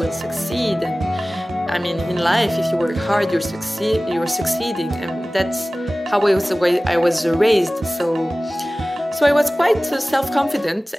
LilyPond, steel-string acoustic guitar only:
\new Staff \with { instrumentName = "Steel-string acoustic guitar" } { \time 6/8 \key a \major \tempo 4. = 123 <e, b, e gis b gis'>4 <e gis b gis'>8 <e, b, e gis b gis'>4 <e gis b gis'>8 | <fis, cis fis a cis' fis'>4 <fis a cis' fis'>8 <fis, cis fis a cis' fis'>4 <fis a cis' fis'>8 | <e, b, e gis b e'>4 <e gis b e'>8 <e, b, e gis b e'>4 <e gis b e'>8 | <a, e a cis' e'>4 <e a cis' e'>8 <a, e a cis' e'>4 <a cis' e'>8 |
\key e \major <e, e fis b e' fis'>8 <fis b e' fis'>8 <fis b e' fis'>8 <e, e fis b e' fis'>8 <fis b e' fis'>8 <fis b e' fis'>8 | <e, e fis b e' fis'>8 <fis b e' fis'>8 <fis b e' fis'>8 <e, e fis b e' fis'>8 <fis b e' fis'>8 <fis b e' fis'>8 | <b dis' fis' cis''>8 <dis' fis' cis''>8 <b dis' fis' cis''>8 <b dis' fis' cis''>8 <b dis' fis' cis''>8 <dis' fis' cis''>8 | <b dis' fis' cis''>8 <dis' fis' cis''>8 <b dis' fis' cis''>8 <b dis' fis' cis''>8 <b dis' fis' cis''>8 <dis' fis' cis''>8 |
<e b e' fis' b'>8 <e' fis' b'>8 <b e' fis' b'>8 <e b e' fis' b'>8 <b e' fis' b'>8 <e' fis' b'>8 | <e b e' fis' b'>8 <e' fis' b'>8 <b e' fis' b'>8 <e b e' fis' b'>8 <b e' fis' b'>8 <e' fis' b'>8 | <b dis' fis' cis''>8 <dis' fis' cis''>8 <b dis' fis' cis''>8 <b dis' fis' cis''>8 <b dis' fis' cis''>8 <dis' fis' cis''>8 | }